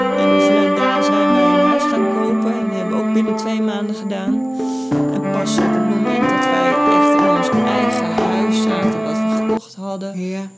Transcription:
Already playing: handpan G3 B4, cello C4
0.13 cello D4
0.31 handpan G4
0.79 cello C4
0.95 cello D4
1.30 handpan B3
1.97 cello A3, handpan G4
2.29 handpan A3
2.62 handpan A3
3.28 handpan A4
4.27 handpan C4
4.59 handpan A4
4.91 handpan D3 D4, cajon bass
5.09 cajon slap
5.23 cello G3
5.42 cello A3
5.57 handpan F4, cajon bass, cajon slap
5.74 cajon slap
6.05 cello B3, cajon slap
6.22 cello C4, handpan D4, cajon bass
6.71 cello D4, cajon slap
6.86 handpan A4, cajon bass, cajon slap
7.19 cajon slap
7.36 cello C4
7.52 handpan A2 A3, cello B3, cajon bass
7.69 cajon slap
7.96 cello B3
8.04 cello A3
8.18 handpan A4, cajon bass, cajon slap
8.35 cajon slap
8.67 cello G3, cajon slap
8.83 handpan A3, cajon bass
8.87 cello A3
9.32 cajon slap
9.49 handpan A4, cajon bass, cajon slap

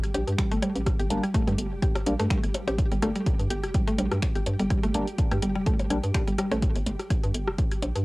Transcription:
Already playing: synth texture G3 G4
0.04 closed hi-hat, claves
0.14 fm bass A#1, synth arpeggio sound G4, closed hi-hat, percussion blips
0.27 fm bass G2, closed hi-hat
0.38 synth arpeggio sound G3, finger snap, kick, cross-stick, closed hi-hat
0.51 fm bass G1, synth arpeggio sound A3, closed hi-hat
0.62 synth arpeggio sound G3, closed hi-hat, percussion blips, claves
0.75 fm bass A1, closed hi-hat
0.86 kick, cross-stick, closed hi-hat
0.99 fm bass G1, synth arpeggio sound G4, closed hi-hat
1.10 fm bass G1, synth stab G3 A#3 D4, closed hi-hat, percussion blips
1.24 synth arpeggio sound G3, closed hi-hat, claves
1.34 synth arpeggio sound A3, kick, closed hi-hat
1.47 fm bass G2, synth arpeggio sound G3, cross-stick, closed hi-hat, percussion blips
1.58 fm bass G1, closed hi-hat
1.71 fm bass F1
1.82 synth arpeggio sound G4, kick, closed hi-hat, claves
1.96 cross-stick, closed hi-hat, percussion blips
2.06 fm bass A#1, synth arpeggio sound G3, synth stab G3 A#3 D4, closed hi-hat
2.19 fm bass G2, synth arpeggio sound A3, closed hi-hat
2.30 synth arpeggio sound G3, finger snap, kick, closed hi-hat
2.43 fm bass G1, closed hi-hat, claves
2.54 cross-stick, closed hi-hat, percussion blips
2.67 fm bass A1, synth arpeggio sound G4, closed hi-hat, percussion blips
2.78 kick, closed hi-hat
2.91 fm bass G1, synth arpeggio sound G3, closed hi-hat
3.02 fm bass G1, synth stab G3 A#3 D4, synth arpeggio sound A3, cross-stick, closed hi-hat, percussion blips, claves
3.16 synth arpeggio sound G3, closed hi-hat
3.26 kick, closed hi-hat
3.39 fm bass G2, closed hi-hat
3.50 fm bass G1, synth arpeggio sound G4, closed hi-hat
3.63 fm bass F1, cross-stick, closed hi-hat, claves
3.74 synth arpeggio sound G3, kick, closed hi-hat
3.87 synth arpeggio sound A3, closed hi-hat
3.98 fm bass A#1, synth arpeggio sound G3, closed hi-hat, percussion blips
4.12 fm bass G2, cross-stick, closed hi-hat
4.22 finger snap, kick, closed hi-hat, claves
4.35 fm bass G1, synth arpeggio sound G4, closed hi-hat
4.46 fm bass G2, closed hi-hat, percussion blips
4.59 fm bass G1, synth arpeggio sound G3, closed hi-hat
4.70 synth arpeggio sound G3, kick, closed hi-hat, claves
4.83 fm bass G1, synth arpeggio sound A3, cross-stick, closed hi-hat
4.94 fm bass G1, synth stab G3 A#3 D4, closed hi-hat, percussion blips
5.07 closed hi-hat
5.18 kick, closed hi-hat
5.31 fm bass G2, synth arpeggio sound G4, cross-stick, closed hi-hat, percussion blips, claves
5.42 fm bass G1, synth arpeggio sound G3, closed hi-hat
5.55 fm bass F1, synth arpeggio sound G3
5.66 synth arpeggio sound A3, kick, closed hi-hat
5.79 closed hi-hat, percussion blips
5.90 fm bass A#1, synth stab G3 A#3 D4, cross-stick, closed hi-hat, claves
6.03 fm bass G2, closed hi-hat
6.14 synth arpeggio sound G4, finger snap, kick, closed hi-hat
6.27 fm bass G1, synth arpeggio sound G3, closed hi-hat
6.38 synth arpeggio sound G3, cross-stick, closed hi-hat, percussion blips
6.52 fm bass A1, synth arpeggio sound A3, closed hi-hat, percussion blips, claves
6.62 kick, closed hi-hat
6.76 fm bass G1, closed hi-hat
6.86 fm bass G1, closed hi-hat, percussion blips
6.99 cross-stick, closed hi-hat
7.10 kick, closed hi-hat, claves
7.24 fm bass G2, closed hi-hat
7.34 fm bass G1, closed hi-hat
7.48 fm bass F1, cross-stick
7.58 kick, closed hi-hat
7.71 closed hi-hat, claves
7.82 fm bass A#1, closed hi-hat, percussion blips
7.95 fm bass G2, closed hi-hat

